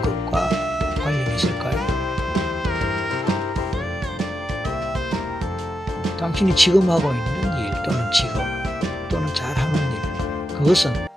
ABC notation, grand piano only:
X:1
M:4/4
L:1/8
Q:"Swing" 1/4=130
K:F
V:1 name="Grand piano"
[DFB] [DFB] [DFB] [DFB] [DFB] [DFB] [DFB] [DFB] | [EGc] [EGc] [EGc] [EGc] [EGc] [EGc] [EGc] [EGc] | [A,DFc] [A,DFc] [A,DFc] [A,DFc] [B,EGc] [B,EGc] [B,EGc] [A,DFc]- | [A,DFc] [A,DFc] [A,DFc] [A,DFc] [A,DFc] [A,DFc] [A,DFc] [A,DFc] |
[A,DFc] [A,DFc] [A,DFc] [A,DFc] [B,EGc] [B,EGc] [B,EGc] [A,DFc]- | [A,DFc] [A,DFc] [A,DFc] [A,DFc] [A,DFc] [A,DFc] [A,DFc] [A,DFc] |]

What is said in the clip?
것과 관련이 있을까요? 당신이 지금 하고 있는 일 또는 직업 또는 잘하는 일, 그것은